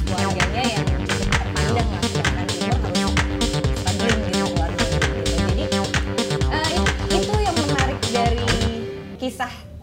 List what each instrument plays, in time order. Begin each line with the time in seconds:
Already playing: analog synth pad G3 D4 F4 A#4
0.07 acid bass G2, open hi-hat, ride
0.18 acid bass G3, mid tom, open hi-hat, ride
0.30 acid bass G1, closed hi-hat
0.41 acid bass G2, kick, snare, clap, closed hi-hat, ride
0.53 acid bass G2
0.64 acid bass A#3, open hi-hat, ride
0.76 acid bass D3, closed hi-hat
0.87 acid bass C3, kick, closed hi-hat, ride
1.00 acid bass G2
1.10 acid bass G2, clap, mid tom, open hi-hat, ride
1.22 sub bass D1, acid bass G1, closed hi-hat
1.33 acid bass C3, kick, snare, clap, closed hi-hat, ride
1.46 acid bass G2, sub bass G2
1.56 sub bass D2, acid bass D3, open hi-hat
1.69 acid bass G2, closed hi-hat, mid tom
1.79 sub bass G1, acid bass G2, analog synth pad G4 C5, kick, cross-stick, closed hi-hat, ride, tambourine
1.92 acid bass G2, snare
2.02 acid bass A#3, mid tom, open hi-hat, ride, tambourine
2.15 acid bass D3, cross-stick, snare, closed hi-hat, tambourine
2.25 acid bass C3, kick, snare, clap, closed hi-hat, ride, tambourine
2.38 acid bass G2
2.49 acid bass G2, cross-stick, open hi-hat, ride, tambourine
2.61 acid bass G3, closed hi-hat, tambourine
2.72 acid bass G2, kick, closed hi-hat, ride, tambourine
2.84 acid bass G2, cross-stick, snare
2.95 acid bass G3, open hi-hat, ride, tambourine
3.07 acid bass G1, sub bass D2, closed hi-hat, tambourine
3.18 acid bass G2, kick, cross-stick, snare, clap, closed hi-hat, ride, tambourine
3.30 sub bass A#1, acid bass G2
3.41 sub bass G1, acid bass A#3, open hi-hat, ride, tambourine
3.53 acid bass D3, closed hi-hat, ride, tambourine
3.64 sub bass G1, acid bass C3, kick, cross-stick, closed hi-hat, ride, tambourine
3.76 acid bass G2, open hi-hat, ride
3.86 acid bass G2, mid tom, open hi-hat, ride, tambourine
3.99 acid bass G3, cross-stick, closed hi-hat, tambourine
4.09 acid bass G2, kick, snare, clap, closed hi-hat, ride, tambourine
4.23 acid bass G2
4.33 acid bass G3, open hi-hat, ride, tambourine
4.46 acid bass G1, closed hi-hat, tambourine
4.56 sub bass G2, acid bass G2, kick, closed hi-hat, ride, tambourine
4.69 acid bass G2, cross-stick
4.79 sub bass F1, acid bass A#3, clap, mid tom, open hi-hat, ride, tambourine
4.92 sub bass D2, acid bass D3, closed hi-hat, tambourine
5.02 acid bass C3, kick, cross-stick, snare, clap, closed hi-hat, ride, tambourine
5.15 sub bass G2, acid bass G2
5.25 sub bass A#1, acid bass G2, open hi-hat, tambourine
5.38 acid bass G3, closed hi-hat, mid tom, tambourine
5.49 sub bass G1, acid bass G2, kick, cross-stick, closed hi-hat, ride, tambourine
5.61 acid bass G2, snare
5.72 acid bass G3, mid tom, open hi-hat, ride, tambourine
5.84 acid bass G1, cross-stick, snare, closed hi-hat, tambourine
5.95 acid bass G2, kick, snare, clap, closed hi-hat, ride, tambourine
6.07 acid bass G2
6.18 acid bass A#3, cross-stick, open hi-hat, ride, tambourine
6.30 acid bass D3, closed hi-hat, tambourine
6.41 acid bass C3, kick, closed hi-hat, ride, tambourine
6.53 acid bass G2, cross-stick, snare
6.64 acid bass G2, snare, open hi-hat, ride, tambourine
6.70 snare, ride
6.76 sub bass D2, acid bass G3, snare, closed hi-hat, ride, tambourine
6.82 snare, ride
6.87 acid bass G2, kick, cross-stick, clap, closed hi-hat, open hi-hat, tambourine
6.99 sub bass A#1, acid bass G2, snare, ride
7.10 sub bass G1, acid bass G3, open hi-hat, tambourine
7.23 acid bass G1, closed hi-hat, open hi-hat, tambourine
7.33 sub bass G1, acid bass G2, kick, cross-stick, closed hi-hat, ride, tambourine
7.46 acid bass G2, open hi-hat, ride
7.56 acid bass A#3, mid tom, open hi-hat, ride, tambourine
7.69 acid bass D3, cross-stick, closed hi-hat, tambourine
7.79 acid bass C3, kick, snare, clap, closed hi-hat, ride, tambourine
7.92 acid bass G2
8.03 acid bass G2, cross-stick, snare, open hi-hat, ride, tambourine
8.15 acid bass G3, snare, closed hi-hat, ride, tambourine
8.26 acid bass G2, sub bass G2, kick, snare, closed hi-hat, ride, tambourine
8.38 acid bass G2, cross-stick, snare, ride
8.49 sub bass F1, acid bass G3, snare, clap, mid tom, open hi-hat, ride, tambourine
8.61 sub bass D2, acid bass G2, snare, closed hi-hat, ride, tambourine